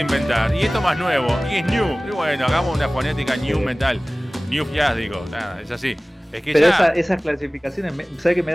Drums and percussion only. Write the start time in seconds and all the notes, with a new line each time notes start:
0.09 snare, clap, closed hi-hat, tambourine
0.22 closed hi-hat, tambourine
0.35 closed hi-hat, tambourine
0.49 kick
0.62 kick, snare, crash
1.29 kick, snare
1.68 kick, snare
2.48 kick, snare, crash
2.75 kick, closed hi-hat, tambourine
2.87 tambourine
3.01 closed hi-hat, tambourine
3.27 snare, clap, closed hi-hat, tambourine
3.54 kick, closed hi-hat, tambourine
3.68 tambourine
3.80 kick, closed hi-hat, tambourine
3.94 tambourine
4.07 closed hi-hat, tambourine
4.33 snare, clap, closed hi-hat, tambourine
4.47 closed hi-hat
4.61 closed hi-hat, tambourine
4.74 kick
4.87 kick, closed hi-hat, tambourine
5.00 tambourine
5.13 closed hi-hat, tambourine
5.40 snare, clap, closed hi-hat, tambourine
5.67 kick, closed hi-hat, tambourine
5.81 tambourine
5.93 kick, closed hi-hat, tambourine
6.07 tambourine
6.20 kick, closed hi-hat, tambourine
6.46 snare, clap, closed hi-hat, tambourine
6.60 closed hi-hat, tambourine
6.73 closed hi-hat, tambourine
6.86 kick